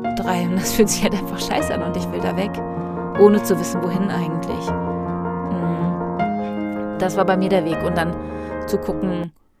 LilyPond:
\new Staff \with { instrumentName = "Grand piano" } { \time 4/4 \key aes \mixolydian \tempo 4 = 78 << { f''2 ees''2 | des''2 bes'4. r8 | f''2 ees''4 c''4 | } \\ { bes,16 <f' bes'>16 des'16 <f' bes'>16 f16 <f' bes'>16 des'16 <f' bes'>16 f,16 <f' bes'>16 f16 <f' bes'>16 des'16 <f' bes'>16 f16 <f' bes'>16 | bes,16 <f' bes'>16 des'16 <f' bes'>16 f16 <f' bes'>16 des'16 <f' bes'>16 f,16 <f' bes'>16 f16 <f' bes'>16 des'16 <f' bes'>16 f16 <f' bes'>16 | aes,16 <aes' c''>16 ees'16 <aes' c''>16 ees16 <aes' c''>16 ees'16 <aes' c''>16 ees,16 <aes' c''>16 ees16 <aes' c''>16 ees'16 <aes' c''>16 ees16 <aes' c''>16 | } >> }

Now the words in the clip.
3 und das fühlt sich halt einfach scheiße an und ich will da weg ohne zu wissen, wohin eigentlich. Mm. Das war bei mir der Weg. Und dann zu gucken,